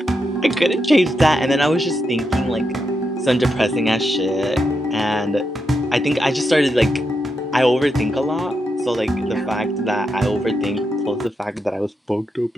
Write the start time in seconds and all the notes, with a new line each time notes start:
0.08 G3 B3, cajon bass, cajon slap
0.22 G4
0.36 B3
0.50 cajon slap
0.64 G4, cajon slap
0.78 B3
0.92 F#4
1.06 cajon slap
1.20 B3, cajon bass
1.34 G4, cajon slap
1.48 D4
1.63 cajon slap
1.76 G4
1.90 D4
2.04 F#4
2.19 cajon slap
2.32 G3 B3, cajon bass, cajon slap
2.46 G4
2.60 B3
2.75 cajon slap
2.88 G4, cajon slap
3.02 B3
3.17 F#4
3.31 cajon slap
3.45 B3, cajon bass
3.59 G4, cajon slap
3.73 D4
3.87 cajon slap
4.00 G4
4.14 D4
4.28 F#4
4.43 cajon slap
4.57 D3 D4, cajon bass, cajon slap
4.71 A4
4.84 D4
4.99 cajon slap
5.12 A4, cajon slap
5.27 D4
5.40 A4
5.55 cajon slap
5.69 D4, cajon bass
5.83 F#4, cajon slap
5.97 D4
6.11 cajon slap
6.25 F#4
6.40 D4
6.53 F#4
6.68 cajon slap
6.82 D3 D4, cajon bass
6.96 A4
7.10 D4
7.25 cajon slap
7.38 A4, cajon slap
7.53 D4, cajon slap
7.66 A4, cajon slap
7.82 cajon slap
7.95 D4, cajon bass
8.10 F#4
8.23 D4
8.39 cajon slap
8.51 F#4
8.66 D4
8.80 F#4
8.95 cajon slap
9.08 G3 B3, cajon bass, cajon slap
9.22 G4
9.36 B3
9.51 cajon slap
9.64 G4, cajon slap
9.79 B3
9.93 F#4
10.08 cajon slap
10.21 B3, cajon bass
10.36 G4, cajon slap
10.50 D4
10.64 cajon slap
10.77 G4
10.92 D4
11.05 F#4
11.20 cajon slap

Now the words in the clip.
I couldn't change that." And then I was just thinking like some depressing ass shit and I think I just started like I overthink a lot. So like the fact that I overthink plus the fact that I was fucked up